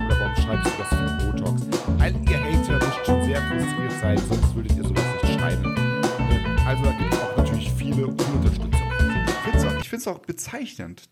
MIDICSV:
0, 0, Header, 1, 8, 480
1, 0, Start_track
1, 0, Tempo, 538600
1, 99, Time_signature, 4, 2, 24, 8
1, 8756, End_track
2, 0, Start_track
2, 0, Title_t, "Clean electric guitar"
2, 0, Program_c, 0, 27
2, 89, Note_on_c, 0, 71, 106
2, 226, Note_off_c, 0, 71, 0
2, 226, Note_on_c, 0, 69, 103
2, 340, Note_off_c, 0, 69, 0
2, 340, Note_on_c, 0, 66, 99
2, 463, Note_off_c, 0, 66, 0
2, 474, Note_on_c, 0, 66, 94
2, 583, Note_off_c, 0, 66, 0
2, 588, Note_on_c, 0, 69, 107
2, 710, Note_off_c, 0, 69, 0
2, 714, Note_on_c, 0, 66, 86
2, 1161, Note_off_c, 0, 66, 0
2, 2027, Note_on_c, 0, 71, 101
2, 2166, Note_off_c, 0, 71, 0
2, 2166, Note_on_c, 0, 69, 87
2, 2402, Note_off_c, 0, 69, 0
2, 2406, Note_on_c, 0, 71, 99
2, 2507, Note_off_c, 0, 71, 0
2, 2511, Note_on_c, 0, 74, 107
2, 2647, Note_off_c, 0, 74, 0
2, 2647, Note_on_c, 0, 71, 95
2, 2747, Note_off_c, 0, 71, 0
2, 2747, Note_on_c, 0, 69, 89
2, 2991, Note_off_c, 0, 69, 0
2, 2995, Note_on_c, 0, 66, 96
2, 3133, Note_off_c, 0, 66, 0
2, 3133, Note_on_c, 0, 64, 80
2, 3232, Note_off_c, 0, 64, 0
2, 3237, Note_on_c, 0, 66, 81
2, 3676, Note_off_c, 0, 66, 0
2, 4423, Note_on_c, 0, 71, 97
2, 4663, Note_off_c, 0, 71, 0
2, 4666, Note_on_c, 0, 69, 81
2, 4796, Note_off_c, 0, 69, 0
2, 4800, Note_on_c, 0, 71, 91
2, 4864, Note_off_c, 0, 71, 0
2, 5031, Note_on_c, 0, 74, 100
2, 5134, Note_off_c, 0, 74, 0
2, 5138, Note_on_c, 0, 71, 106
2, 5513, Note_off_c, 0, 71, 0
2, 5517, Note_on_c, 0, 69, 84
2, 5610, Note_off_c, 0, 69, 0
2, 5621, Note_on_c, 0, 69, 86
2, 5748, Note_off_c, 0, 69, 0
2, 5752, Note_on_c, 0, 71, 83
2, 5851, Note_off_c, 0, 71, 0
2, 5858, Note_on_c, 0, 69, 99
2, 6092, Note_off_c, 0, 69, 0
2, 6102, Note_on_c, 0, 69, 83
2, 6231, Note_off_c, 0, 69, 0
2, 6235, Note_on_c, 0, 71, 81
2, 6681, Note_off_c, 0, 71, 0
2, 7782, Note_on_c, 0, 69, 91
2, 7939, Note_off_c, 0, 69, 0
2, 7942, Note_on_c, 0, 71, 94
2, 8103, Note_off_c, 0, 71, 0
2, 8107, Note_on_c, 0, 69, 83
2, 8252, Note_off_c, 0, 69, 0
2, 8263, Note_on_c, 0, 66, 104
2, 8420, Note_on_c, 0, 69, 92
2, 8426, Note_off_c, 0, 66, 0
2, 8583, Note_off_c, 0, 69, 0
2, 8587, Note_on_c, 0, 71, 88
2, 8696, Note_off_c, 0, 71, 0
2, 8707, Note_on_c, 0, 71, 65
2, 8741, Note_off_c, 0, 71, 0
2, 8756, End_track
3, 0, Start_track
3, 0, Title_t, "Clean electric guitar"
3, 0, Program_c, 1, 27
3, 330, Note_on_c, 1, 57, 80
3, 441, Note_off_c, 1, 57, 0
3, 469, Note_on_c, 1, 54, 89
3, 555, Note_off_c, 1, 54, 0
3, 816, Note_on_c, 1, 54, 76
3, 924, Note_off_c, 1, 54, 0
3, 952, Note_on_c, 1, 57, 75
3, 1036, Note_off_c, 1, 57, 0
3, 1302, Note_on_c, 1, 57, 97
3, 1408, Note_off_c, 1, 57, 0
3, 1775, Note_on_c, 1, 54, 70
3, 1883, Note_off_c, 1, 54, 0
3, 1913, Note_on_c, 1, 57, 72
3, 1998, Note_off_c, 1, 57, 0
3, 2259, Note_on_c, 1, 57, 77
3, 2366, Note_off_c, 1, 57, 0
3, 2393, Note_on_c, 1, 54, 79
3, 2477, Note_off_c, 1, 54, 0
3, 2738, Note_on_c, 1, 54, 72
3, 2845, Note_off_c, 1, 54, 0
3, 2878, Note_on_c, 1, 57, 76
3, 2961, Note_off_c, 1, 57, 0
3, 3227, Note_on_c, 1, 59, 82
3, 3331, Note_off_c, 1, 59, 0
3, 3707, Note_on_c, 1, 54, 75
3, 3811, Note_off_c, 1, 54, 0
3, 3843, Note_on_c, 1, 57, 78
3, 3923, Note_off_c, 1, 57, 0
3, 4188, Note_on_c, 1, 57, 71
3, 4292, Note_off_c, 1, 57, 0
3, 4319, Note_on_c, 1, 54, 90
3, 4401, Note_off_c, 1, 54, 0
3, 4663, Note_on_c, 1, 54, 74
3, 4769, Note_off_c, 1, 54, 0
3, 4796, Note_on_c, 1, 57, 80
3, 4879, Note_off_c, 1, 57, 0
3, 5140, Note_on_c, 1, 57, 91
3, 5247, Note_off_c, 1, 57, 0
3, 5614, Note_on_c, 1, 54, 72
3, 5723, Note_off_c, 1, 54, 0
3, 5753, Note_on_c, 1, 57, 73
3, 5837, Note_off_c, 1, 57, 0
3, 6097, Note_on_c, 1, 57, 70
3, 6205, Note_off_c, 1, 57, 0
3, 6232, Note_on_c, 1, 54, 78
3, 6317, Note_off_c, 1, 54, 0
3, 6577, Note_on_c, 1, 54, 84
3, 6684, Note_off_c, 1, 54, 0
3, 6707, Note_on_c, 1, 57, 75
3, 6793, Note_off_c, 1, 57, 0
3, 7055, Note_on_c, 1, 57, 93
3, 7163, Note_off_c, 1, 57, 0
3, 7534, Note_on_c, 1, 54, 73
3, 7643, Note_off_c, 1, 54, 0
3, 7665, Note_on_c, 1, 57, 77
3, 7753, Note_off_c, 1, 57, 0
3, 8013, Note_on_c, 1, 57, 80
3, 8123, Note_off_c, 1, 57, 0
3, 8156, Note_on_c, 1, 54, 80
3, 8239, Note_off_c, 1, 54, 0
3, 8502, Note_on_c, 1, 54, 85
3, 8608, Note_off_c, 1, 54, 0
3, 8630, Note_on_c, 1, 57, 86
3, 8716, Note_off_c, 1, 57, 0
3, 8756, End_track
4, 0, Start_track
4, 0, Title_t, "Reed electric piano"
4, 0, Program_c, 2, 4
4, 98, Note_on_c, 2, 47, 60
4, 231, Note_off_c, 2, 47, 0
4, 339, Note_on_c, 2, 57, 67
4, 343, Note_on_c, 2, 61, 72
4, 471, Note_off_c, 2, 57, 0
4, 473, Note_off_c, 2, 61, 0
4, 816, Note_on_c, 2, 50, 109
4, 819, Note_on_c, 2, 57, 98
4, 822, Note_on_c, 2, 61, 120
4, 950, Note_off_c, 2, 50, 0
4, 951, Note_off_c, 2, 57, 0
4, 953, Note_off_c, 2, 61, 0
4, 1189, Note_on_c, 2, 50, 78
4, 1191, Note_on_c, 2, 57, 72
4, 1194, Note_on_c, 2, 61, 88
4, 1295, Note_off_c, 2, 50, 0
4, 1297, Note_off_c, 2, 57, 0
4, 1298, Note_off_c, 2, 61, 0
4, 1299, Note_on_c, 2, 47, 53
4, 1432, Note_off_c, 2, 47, 0
4, 1435, Note_on_c, 2, 50, 68
4, 1437, Note_on_c, 2, 57, 68
4, 1440, Note_on_c, 2, 61, 84
4, 1539, Note_off_c, 2, 50, 0
4, 1540, Note_off_c, 2, 57, 0
4, 1541, Note_off_c, 2, 61, 0
4, 1541, Note_on_c, 2, 47, 60
4, 1670, Note_on_c, 2, 50, 74
4, 1673, Note_off_c, 2, 47, 0
4, 1673, Note_on_c, 2, 57, 73
4, 1675, Note_on_c, 2, 61, 92
4, 1774, Note_off_c, 2, 57, 0
4, 1774, Note_off_c, 2, 61, 0
4, 1776, Note_off_c, 2, 50, 0
4, 1785, Note_on_c, 2, 57, 38
4, 1785, Note_on_c, 2, 61, 46
4, 1836, Note_off_c, 2, 57, 0
4, 1836, Note_off_c, 2, 61, 0
4, 2025, Note_on_c, 2, 50, 66
4, 2155, Note_off_c, 2, 50, 0
4, 2264, Note_on_c, 2, 54, 61
4, 2270, Note_on_c, 2, 59, 79
4, 2394, Note_off_c, 2, 54, 0
4, 2398, Note_off_c, 2, 59, 0
4, 2744, Note_on_c, 2, 52, 100
4, 2745, Note_on_c, 2, 54, 92
4, 2751, Note_on_c, 2, 59, 121
4, 2874, Note_off_c, 2, 52, 0
4, 2875, Note_off_c, 2, 54, 0
4, 2878, Note_off_c, 2, 59, 0
4, 3117, Note_on_c, 2, 52, 73
4, 3119, Note_on_c, 2, 54, 70
4, 3122, Note_on_c, 2, 59, 87
4, 3220, Note_off_c, 2, 52, 0
4, 3221, Note_off_c, 2, 54, 0
4, 3222, Note_off_c, 2, 59, 0
4, 3227, Note_on_c, 2, 50, 58
4, 3356, Note_off_c, 2, 50, 0
4, 3356, Note_on_c, 2, 52, 64
4, 3360, Note_on_c, 2, 54, 63
4, 3363, Note_on_c, 2, 59, 76
4, 3459, Note_off_c, 2, 52, 0
4, 3461, Note_off_c, 2, 54, 0
4, 3463, Note_off_c, 2, 59, 0
4, 3464, Note_on_c, 2, 50, 55
4, 3594, Note_off_c, 2, 50, 0
4, 3599, Note_on_c, 2, 52, 77
4, 3601, Note_on_c, 2, 54, 71
4, 3605, Note_on_c, 2, 59, 77
4, 3696, Note_off_c, 2, 59, 0
4, 3697, Note_off_c, 2, 54, 0
4, 3701, Note_off_c, 2, 52, 0
4, 3706, Note_on_c, 2, 59, 45
4, 3707, Note_on_c, 2, 54, 43
4, 3757, Note_off_c, 2, 54, 0
4, 3757, Note_off_c, 2, 59, 0
4, 3947, Note_on_c, 2, 47, 63
4, 4076, Note_off_c, 2, 47, 0
4, 4186, Note_on_c, 2, 57, 63
4, 4190, Note_on_c, 2, 61, 72
4, 4315, Note_off_c, 2, 57, 0
4, 4317, Note_off_c, 2, 61, 0
4, 4660, Note_on_c, 2, 50, 113
4, 4663, Note_on_c, 2, 57, 98
4, 4665, Note_on_c, 2, 61, 117
4, 4792, Note_off_c, 2, 50, 0
4, 4794, Note_off_c, 2, 57, 0
4, 4795, Note_off_c, 2, 61, 0
4, 5033, Note_on_c, 2, 50, 77
4, 5036, Note_on_c, 2, 57, 71
4, 5039, Note_on_c, 2, 61, 77
4, 5138, Note_off_c, 2, 50, 0
4, 5139, Note_off_c, 2, 57, 0
4, 5140, Note_off_c, 2, 61, 0
4, 5144, Note_on_c, 2, 47, 60
4, 5274, Note_off_c, 2, 47, 0
4, 5274, Note_on_c, 2, 50, 80
4, 5277, Note_on_c, 2, 57, 64
4, 5278, Note_on_c, 2, 61, 81
4, 5378, Note_off_c, 2, 50, 0
4, 5379, Note_off_c, 2, 57, 0
4, 5380, Note_off_c, 2, 61, 0
4, 5381, Note_on_c, 2, 47, 64
4, 5512, Note_off_c, 2, 47, 0
4, 5515, Note_on_c, 2, 50, 83
4, 5517, Note_on_c, 2, 57, 75
4, 5520, Note_on_c, 2, 61, 83
4, 5609, Note_off_c, 2, 57, 0
4, 5611, Note_off_c, 2, 61, 0
4, 5618, Note_off_c, 2, 50, 0
4, 5620, Note_on_c, 2, 57, 43
4, 5621, Note_on_c, 2, 61, 49
4, 5674, Note_off_c, 2, 57, 0
4, 5674, Note_off_c, 2, 61, 0
4, 5864, Note_on_c, 2, 47, 60
4, 5994, Note_off_c, 2, 47, 0
4, 6097, Note_on_c, 2, 57, 65
4, 6100, Note_on_c, 2, 61, 74
4, 6230, Note_off_c, 2, 57, 0
4, 6232, Note_off_c, 2, 61, 0
4, 6576, Note_on_c, 2, 50, 103
4, 6579, Note_on_c, 2, 57, 101
4, 6582, Note_on_c, 2, 61, 127
4, 6710, Note_off_c, 2, 50, 0
4, 6712, Note_off_c, 2, 57, 0
4, 6713, Note_off_c, 2, 61, 0
4, 6956, Note_on_c, 2, 50, 79
4, 6957, Note_on_c, 2, 57, 74
4, 6961, Note_on_c, 2, 61, 83
4, 7059, Note_off_c, 2, 50, 0
4, 7059, Note_off_c, 2, 57, 0
4, 7061, Note_off_c, 2, 61, 0
4, 7064, Note_on_c, 2, 47, 57
4, 7194, Note_off_c, 2, 47, 0
4, 7194, Note_on_c, 2, 50, 72
4, 7195, Note_on_c, 2, 57, 68
4, 7199, Note_on_c, 2, 61, 81
4, 7298, Note_off_c, 2, 50, 0
4, 7298, Note_off_c, 2, 57, 0
4, 7300, Note_off_c, 2, 61, 0
4, 7304, Note_on_c, 2, 47, 56
4, 7434, Note_off_c, 2, 47, 0
4, 7434, Note_on_c, 2, 50, 74
4, 7438, Note_on_c, 2, 57, 73
4, 7440, Note_on_c, 2, 61, 90
4, 7533, Note_off_c, 2, 57, 0
4, 7534, Note_off_c, 2, 61, 0
4, 7538, Note_off_c, 2, 50, 0
4, 7544, Note_on_c, 2, 57, 45
4, 7545, Note_on_c, 2, 61, 45
4, 7596, Note_off_c, 2, 57, 0
4, 7596, Note_off_c, 2, 61, 0
4, 7780, Note_on_c, 2, 47, 66
4, 7912, Note_off_c, 2, 47, 0
4, 8018, Note_on_c, 2, 57, 62
4, 8025, Note_on_c, 2, 61, 77
4, 8151, Note_off_c, 2, 57, 0
4, 8155, Note_off_c, 2, 61, 0
4, 8498, Note_on_c, 2, 50, 108
4, 8502, Note_on_c, 2, 57, 100
4, 8504, Note_on_c, 2, 61, 119
4, 8631, Note_off_c, 2, 50, 0
4, 8633, Note_off_c, 2, 57, 0
4, 8634, Note_off_c, 2, 61, 0
4, 8756, End_track
5, 0, Start_track
5, 0, Title_t, "Picked electric bass"
5, 0, Program_c, 3, 34
5, 0, Note_on_c, 3, 33, 86
5, 97, Note_off_c, 3, 33, 0
5, 97, Note_on_c, 3, 35, 109
5, 302, Note_off_c, 3, 35, 0
5, 475, Note_on_c, 3, 33, 84
5, 564, Note_off_c, 3, 33, 0
5, 819, Note_on_c, 3, 38, 95
5, 1023, Note_off_c, 3, 38, 0
5, 1055, Note_on_c, 3, 35, 99
5, 1171, Note_off_c, 3, 35, 0
5, 1298, Note_on_c, 3, 47, 106
5, 1413, Note_off_c, 3, 47, 0
5, 1674, Note_on_c, 3, 40, 86
5, 1764, Note_off_c, 3, 40, 0
5, 1780, Note_on_c, 3, 35, 98
5, 1894, Note_off_c, 3, 35, 0
5, 1916, Note_on_c, 3, 37, 92
5, 2005, Note_off_c, 3, 37, 0
5, 2021, Note_on_c, 3, 38, 99
5, 2224, Note_off_c, 3, 38, 0
5, 2401, Note_on_c, 3, 35, 92
5, 2488, Note_off_c, 3, 35, 0
5, 2748, Note_on_c, 3, 40, 91
5, 2949, Note_off_c, 3, 40, 0
5, 2984, Note_on_c, 3, 38, 99
5, 3096, Note_off_c, 3, 38, 0
5, 3217, Note_on_c, 3, 50, 100
5, 3333, Note_off_c, 3, 50, 0
5, 3598, Note_on_c, 3, 42, 89
5, 3686, Note_off_c, 3, 42, 0
5, 3702, Note_on_c, 3, 32, 79
5, 3816, Note_off_c, 3, 32, 0
5, 3830, Note_on_c, 3, 33, 89
5, 3945, Note_off_c, 3, 33, 0
5, 3945, Note_on_c, 3, 35, 104
5, 4147, Note_off_c, 3, 35, 0
5, 4315, Note_on_c, 3, 35, 101
5, 4404, Note_off_c, 3, 35, 0
5, 4422, Note_on_c, 3, 47, 94
5, 4535, Note_off_c, 3, 47, 0
5, 4807, Note_on_c, 3, 47, 88
5, 4891, Note_off_c, 3, 47, 0
5, 4907, Note_on_c, 3, 35, 110
5, 5018, Note_off_c, 3, 35, 0
5, 5143, Note_on_c, 3, 47, 101
5, 5256, Note_off_c, 3, 47, 0
5, 5519, Note_on_c, 3, 35, 87
5, 5607, Note_off_c, 3, 35, 0
5, 5621, Note_on_c, 3, 32, 85
5, 5735, Note_off_c, 3, 32, 0
5, 5764, Note_on_c, 3, 33, 77
5, 5849, Note_off_c, 3, 33, 0
5, 5864, Note_on_c, 3, 35, 105
5, 6066, Note_off_c, 3, 35, 0
5, 6243, Note_on_c, 3, 33, 90
5, 6329, Note_off_c, 3, 33, 0
5, 6585, Note_on_c, 3, 38, 89
5, 6786, Note_off_c, 3, 38, 0
5, 6825, Note_on_c, 3, 35, 92
5, 6937, Note_off_c, 3, 35, 0
5, 7060, Note_on_c, 3, 47, 102
5, 7174, Note_off_c, 3, 47, 0
5, 7435, Note_on_c, 3, 40, 97
5, 7524, Note_off_c, 3, 40, 0
5, 7541, Note_on_c, 3, 32, 84
5, 7678, Note_off_c, 3, 32, 0
5, 7678, Note_on_c, 3, 33, 90
5, 7781, Note_off_c, 3, 33, 0
5, 7781, Note_on_c, 3, 35, 107
5, 7985, Note_off_c, 3, 35, 0
5, 8156, Note_on_c, 3, 33, 96
5, 8245, Note_off_c, 3, 33, 0
5, 8502, Note_on_c, 3, 38, 98
5, 8705, Note_off_c, 3, 38, 0
5, 8756, End_track
6, 0, Start_track
6, 0, Title_t, "Muted clean electric guitar strokes"
6, 226, Note_on_c, 9, 29, 45
6, 315, Note_off_c, 9, 29, 0
6, 579, Note_on_c, 9, 29, 46
6, 668, Note_off_c, 9, 29, 0
6, 1545, Note_on_c, 9, 29, 48
6, 1634, Note_off_c, 9, 29, 0
6, 2153, Note_on_c, 9, 29, 48
6, 2242, Note_off_c, 9, 29, 0
6, 2502, Note_on_c, 9, 29, 50
6, 2591, Note_off_c, 9, 29, 0
6, 3463, Note_on_c, 9, 29, 39
6, 3552, Note_off_c, 9, 29, 0
6, 4084, Note_on_c, 9, 29, 46
6, 4173, Note_off_c, 9, 29, 0
6, 4432, Note_on_c, 9, 29, 47
6, 4521, Note_off_c, 9, 29, 0
6, 5383, Note_on_c, 9, 29, 46
6, 5472, Note_off_c, 9, 29, 0
6, 5988, Note_on_c, 9, 29, 47
6, 6077, Note_off_c, 9, 29, 0
6, 6343, Note_on_c, 9, 29, 48
6, 6432, Note_off_c, 9, 29, 0
6, 7294, Note_on_c, 9, 29, 46
6, 7383, Note_off_c, 9, 29, 0
6, 7904, Note_on_c, 9, 29, 49
6, 7993, Note_off_c, 9, 29, 0
6, 8261, Note_on_c, 9, 29, 42
6, 8350, Note_off_c, 9, 29, 0
6, 8756, End_track
7, 0, Start_track
7, 0, Title_t, "Muted picked electric bass strokes"
7, 4667, Note_on_c, 9, 29, 48
7, 4756, Note_off_c, 9, 29, 0
7, 8756, End_track
8, 0, Start_track
8, 0, Title_t, "Drums"
8, 95, Note_on_c, 9, 36, 105
8, 96, Note_on_c, 9, 42, 88
8, 184, Note_off_c, 9, 36, 0
8, 185, Note_off_c, 9, 42, 0
8, 329, Note_on_c, 9, 42, 90
8, 338, Note_on_c, 9, 36, 95
8, 418, Note_off_c, 9, 42, 0
8, 428, Note_off_c, 9, 36, 0
8, 576, Note_on_c, 9, 42, 86
8, 585, Note_on_c, 9, 38, 103
8, 585, Note_on_c, 9, 39, 75
8, 665, Note_off_c, 9, 42, 0
8, 674, Note_off_c, 9, 38, 0
8, 674, Note_off_c, 9, 39, 0
8, 817, Note_on_c, 9, 42, 71
8, 819, Note_on_c, 9, 36, 78
8, 906, Note_off_c, 9, 42, 0
8, 908, Note_off_c, 9, 36, 0
8, 956, Note_on_c, 9, 42, 54
8, 1045, Note_off_c, 9, 42, 0
8, 1062, Note_on_c, 9, 42, 83
8, 1151, Note_off_c, 9, 42, 0
8, 1300, Note_on_c, 9, 42, 69
8, 1389, Note_off_c, 9, 42, 0
8, 1434, Note_on_c, 9, 42, 52
8, 1524, Note_off_c, 9, 42, 0
8, 1530, Note_on_c, 9, 42, 89
8, 1540, Note_on_c, 9, 38, 119
8, 1540, Note_on_c, 9, 39, 93
8, 1619, Note_off_c, 9, 42, 0
8, 1629, Note_off_c, 9, 38, 0
8, 1629, Note_off_c, 9, 39, 0
8, 1778, Note_on_c, 9, 42, 72
8, 1779, Note_on_c, 9, 36, 97
8, 1868, Note_off_c, 9, 36, 0
8, 1868, Note_off_c, 9, 42, 0
8, 2020, Note_on_c, 9, 36, 96
8, 2020, Note_on_c, 9, 42, 74
8, 2109, Note_off_c, 9, 36, 0
8, 2109, Note_off_c, 9, 42, 0
8, 2257, Note_on_c, 9, 42, 91
8, 2263, Note_on_c, 9, 36, 98
8, 2346, Note_off_c, 9, 42, 0
8, 2352, Note_off_c, 9, 36, 0
8, 2502, Note_on_c, 9, 42, 95
8, 2510, Note_on_c, 9, 38, 100
8, 2510, Note_on_c, 9, 39, 85
8, 2591, Note_off_c, 9, 42, 0
8, 2600, Note_off_c, 9, 38, 0
8, 2600, Note_off_c, 9, 39, 0
8, 2736, Note_on_c, 9, 42, 66
8, 2825, Note_off_c, 9, 42, 0
8, 2880, Note_on_c, 9, 42, 53
8, 2969, Note_off_c, 9, 42, 0
8, 2984, Note_on_c, 9, 42, 83
8, 3073, Note_off_c, 9, 42, 0
8, 3221, Note_on_c, 9, 42, 74
8, 3310, Note_off_c, 9, 42, 0
8, 3467, Note_on_c, 9, 38, 57
8, 3556, Note_off_c, 9, 38, 0
8, 3710, Note_on_c, 9, 38, 90
8, 3799, Note_off_c, 9, 38, 0
8, 3844, Note_on_c, 9, 38, 88
8, 3933, Note_off_c, 9, 38, 0
8, 3943, Note_on_c, 9, 36, 106
8, 3945, Note_on_c, 9, 42, 88
8, 4032, Note_off_c, 9, 36, 0
8, 4034, Note_off_c, 9, 42, 0
8, 4178, Note_on_c, 9, 42, 95
8, 4185, Note_on_c, 9, 36, 95
8, 4267, Note_off_c, 9, 42, 0
8, 4274, Note_off_c, 9, 36, 0
8, 4421, Note_on_c, 9, 42, 91
8, 4430, Note_on_c, 9, 38, 100
8, 4430, Note_on_c, 9, 39, 81
8, 4510, Note_off_c, 9, 42, 0
8, 4519, Note_off_c, 9, 38, 0
8, 4519, Note_off_c, 9, 39, 0
8, 4657, Note_on_c, 9, 42, 73
8, 4663, Note_on_c, 9, 36, 76
8, 4746, Note_off_c, 9, 42, 0
8, 4752, Note_off_c, 9, 36, 0
8, 4796, Note_on_c, 9, 42, 53
8, 4885, Note_off_c, 9, 42, 0
8, 4902, Note_on_c, 9, 42, 83
8, 4991, Note_off_c, 9, 42, 0
8, 5138, Note_on_c, 9, 42, 76
8, 5227, Note_off_c, 9, 42, 0
8, 5371, Note_on_c, 9, 42, 80
8, 5381, Note_on_c, 9, 38, 122
8, 5381, Note_on_c, 9, 39, 102
8, 5460, Note_off_c, 9, 42, 0
8, 5470, Note_off_c, 9, 38, 0
8, 5470, Note_off_c, 9, 39, 0
8, 5621, Note_on_c, 9, 36, 91
8, 5621, Note_on_c, 9, 42, 80
8, 5710, Note_off_c, 9, 36, 0
8, 5710, Note_off_c, 9, 42, 0
8, 5861, Note_on_c, 9, 36, 108
8, 5862, Note_on_c, 9, 42, 82
8, 5950, Note_off_c, 9, 36, 0
8, 5951, Note_off_c, 9, 42, 0
8, 6095, Note_on_c, 9, 42, 90
8, 6103, Note_on_c, 9, 36, 88
8, 6184, Note_off_c, 9, 42, 0
8, 6192, Note_off_c, 9, 36, 0
8, 6339, Note_on_c, 9, 42, 97
8, 6348, Note_on_c, 9, 38, 109
8, 6348, Note_on_c, 9, 39, 93
8, 6428, Note_off_c, 9, 42, 0
8, 6437, Note_off_c, 9, 38, 0
8, 6437, Note_off_c, 9, 39, 0
8, 6577, Note_on_c, 9, 42, 64
8, 6581, Note_on_c, 9, 36, 78
8, 6667, Note_off_c, 9, 42, 0
8, 6670, Note_off_c, 9, 36, 0
8, 6715, Note_on_c, 9, 42, 61
8, 6804, Note_off_c, 9, 42, 0
8, 6821, Note_on_c, 9, 42, 86
8, 6910, Note_off_c, 9, 42, 0
8, 7059, Note_on_c, 9, 42, 76
8, 7148, Note_off_c, 9, 42, 0
8, 7293, Note_on_c, 9, 42, 90
8, 7303, Note_on_c, 9, 38, 116
8, 7303, Note_on_c, 9, 39, 96
8, 7382, Note_off_c, 9, 42, 0
8, 7392, Note_off_c, 9, 38, 0
8, 7392, Note_off_c, 9, 39, 0
8, 7540, Note_on_c, 9, 36, 83
8, 7541, Note_on_c, 9, 42, 78
8, 7629, Note_off_c, 9, 36, 0
8, 7630, Note_off_c, 9, 42, 0
8, 7779, Note_on_c, 9, 36, 105
8, 7780, Note_on_c, 9, 42, 89
8, 7868, Note_off_c, 9, 36, 0
8, 7869, Note_off_c, 9, 42, 0
8, 8012, Note_on_c, 9, 42, 89
8, 8021, Note_on_c, 9, 36, 98
8, 8101, Note_off_c, 9, 42, 0
8, 8110, Note_off_c, 9, 36, 0
8, 8259, Note_on_c, 9, 42, 96
8, 8268, Note_on_c, 9, 38, 95
8, 8268, Note_on_c, 9, 39, 84
8, 8348, Note_off_c, 9, 42, 0
8, 8357, Note_off_c, 9, 38, 0
8, 8357, Note_off_c, 9, 39, 0
8, 8494, Note_on_c, 9, 42, 71
8, 8499, Note_on_c, 9, 36, 85
8, 8583, Note_off_c, 9, 42, 0
8, 8588, Note_off_c, 9, 36, 0
8, 8637, Note_on_c, 9, 42, 59
8, 8726, Note_off_c, 9, 42, 0
8, 8756, End_track
0, 0, End_of_file